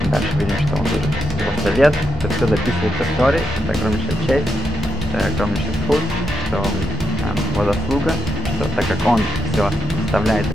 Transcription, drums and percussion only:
0.04 kick
0.13 snare, china
0.22 kick
0.31 kick
0.40 kick
0.49 kick, china
0.58 kick
0.67 kick
0.76 kick
0.85 snare, china
0.94 kick
1.03 kick
1.12 kick
1.21 kick, china
1.30 kick
1.40 kick
1.57 snare, china
1.66 kick
1.75 kick
1.84 kick
1.93 kick, china
2.02 kick
2.21 kick
2.30 snare, china
2.39 kick
2.48 kick
2.57 kick
2.65 kick, china
3.02 snare
3.20 floor tom
3.37 kick, crash
3.56 kick, crash
3.74 kick, snare, crash
3.92 kick, crash
4.11 kick, crash
4.29 kick, crash
4.46 kick, snare, crash
4.65 kick, crash
4.83 kick, crash
5.01 kick, crash
5.20 kick, snare, crash
5.38 kick, crash
5.56 kick, crash
5.74 kick, crash
5.92 kick, snare, crash
6.10 kick, crash
6.28 kick, crash
6.46 kick, crash
6.64 kick, snare, crash
6.82 kick, crash
7.00 kick, crash
7.19 kick, crash
7.37 kick, snare, crash
7.55 kick, crash
7.73 kick, crash
7.91 kick, crash
8.09 kick, snare, crash
8.27 kick, crash
8.45 kick, crash
8.64 kick, crash
8.81 kick, snare, crash
9.00 kick, crash
9.17 kick, crash
9.36 kick, crash
9.54 kick, snare, crash
9.72 kick, crash
9.90 kick, crash
10.08 kick, crash
10.26 kick, snare, crash
10.44 kick, crash

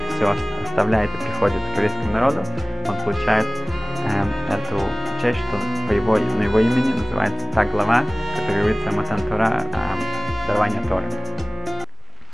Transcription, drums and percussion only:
0.11 low woodblock, shaker
0.25 shaker
0.37 kick, cross-stick, shaker
0.52 low woodblock
0.66 shaker
0.79 shaker
0.92 kick, low woodblock, shaker
1.20 shaker
1.34 low woodblock, shaker
1.47 kick, shaker
1.75 low woodblock, shaker
1.89 shaker
2.03 kick, shaker
2.16 low woodblock
2.30 shaker
2.44 shaker
2.58 kick, cross-stick, low woodblock, shaker
2.85 shaker
2.99 low woodblock, shaker
3.12 kick, shaker
3.40 low woodblock, shaker
3.55 shaker
3.68 kick, shaker
3.82 low woodblock
3.96 shaker
4.10 shaker
4.23 kick, low woodblock, shaker
4.51 shaker
4.65 low woodblock, shaker
4.78 kick, cross-stick, shaker
5.06 low woodblock, shaker
5.20 shaker
5.33 kick, shaker
5.47 low woodblock
5.60 shaker
5.75 shaker
5.88 kick, low woodblock, shaker
6.15 shaker
6.29 low woodblock, shaker
6.43 kick, shaker
6.70 low woodblock, shaker
6.84 shaker
6.97 kick, cross-stick, shaker
7.12 low woodblock
7.26 shaker
7.39 shaker
7.53 kick, shaker
7.67 low woodblock
7.80 shaker
7.94 shaker
8.08 kick, low woodblock, shaker
8.36 shaker
8.50 low woodblock, shaker
8.63 kick, shaker
8.91 low woodblock, shaker
9.05 shaker
9.18 kick, cross-stick, shaker
9.32 low woodblock
9.45 shaker
9.59 shaker
9.72 kick, low woodblock, shaker
10.00 shaker
10.13 low woodblock, shaker
10.28 kick, shaker
10.55 low woodblock, shaker
10.70 shaker
10.83 kick, shaker
10.97 low woodblock
11.11 shaker
11.25 shaker
11.38 kick, cross-stick, low woodblock, shaker
11.66 shaker
11.80 low woodblock, shaker

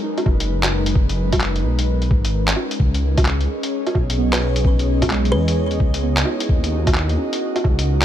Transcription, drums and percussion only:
0.18 closed hi-hat, low woodblock
0.26 kick, low woodblock
0.40 closed hi-hat
0.63 clap, closed hi-hat, low woodblock
0.86 closed hi-hat
0.95 kick
1.09 closed hi-hat
1.32 kick, closed hi-hat, low woodblock
1.41 clap
1.56 closed hi-hat
1.79 closed hi-hat
2.02 closed hi-hat
2.11 kick
2.25 closed hi-hat
2.48 clap, closed hi-hat
2.56 low woodblock
2.71 closed hi-hat
2.80 kick
2.94 closed hi-hat
3.18 kick, closed hi-hat, low woodblock
3.25 clap
3.41 closed hi-hat
3.63 closed hi-hat
3.87 closed hi-hat, low woodblock
3.95 kick, low woodblock
4.10 closed hi-hat
4.33 clap, closed hi-hat, low woodblock
4.56 closed hi-hat
4.65 kick
4.79 closed hi-hat
5.02 kick, closed hi-hat, low woodblock
5.10 clap
5.25 closed hi-hat
5.48 closed hi-hat
5.71 closed hi-hat
5.80 kick
5.94 closed hi-hat
6.17 clap, closed hi-hat
6.25 low woodblock
6.40 closed hi-hat
6.49 kick
6.64 closed hi-hat
6.87 kick, closed hi-hat, low woodblock
6.95 clap
7.09 closed hi-hat
7.33 closed hi-hat
7.56 closed hi-hat, low woodblock
7.64 kick, low woodblock
7.79 closed hi-hat

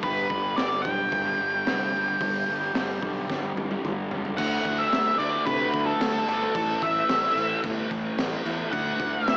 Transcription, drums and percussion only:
0.03 kick, open hi-hat
0.30 kick
0.57 snare, open hi-hat
0.85 kick
1.12 kick, open hi-hat
1.67 snare, open hi-hat
2.21 kick, open hi-hat
2.75 snare, open hi-hat
3.03 kick
3.30 kick, snare
3.57 high tom
3.71 high tom
3.85 mid tom
4.11 floor tom
4.25 floor tom
4.38 kick, crash
4.65 kick, crash
4.93 snare, crash
5.20 crash
5.47 kick, crash
5.74 kick, crash
6.01 snare, crash
6.28 crash
6.55 kick, crash
6.82 kick, crash
7.09 snare, crash
7.37 crash
7.64 kick, crash
7.91 kick, crash
8.18 snare, crash
8.46 crash
8.73 kick, crash
9.00 kick, crash
9.28 snare, crash

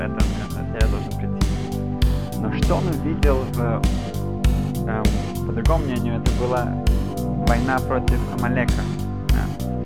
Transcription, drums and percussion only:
0.20 kick, snare, closed hi-hat
0.50 closed hi-hat
0.81 kick, closed hi-hat
1.11 closed hi-hat
1.41 kick, snare, closed hi-hat
1.72 closed hi-hat
2.02 kick, closed hi-hat
2.32 closed hi-hat
2.62 kick, snare, closed hi-hat
2.92 closed hi-hat
3.23 kick, closed hi-hat
3.54 closed hi-hat
3.83 kick, snare, closed hi-hat
4.14 closed hi-hat
4.44 kick, closed hi-hat
4.75 closed hi-hat
5.05 kick, snare, closed hi-hat
5.35 closed hi-hat
5.66 kick, closed hi-hat
5.96 closed hi-hat
6.26 kick, snare, closed hi-hat
6.57 closed hi-hat
6.87 kick, closed hi-hat
7.17 closed hi-hat
7.47 kick, snare, closed hi-hat
7.78 closed hi-hat
8.08 kick, closed hi-hat
8.38 closed hi-hat
8.68 kick, snare, closed hi-hat
8.99 closed hi-hat
9.29 kick, closed hi-hat
9.60 closed hi-hat

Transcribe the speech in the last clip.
это, это, это должен прийти. Но что он увидел в эм, по другому мнению, это была война против Амалека. Да.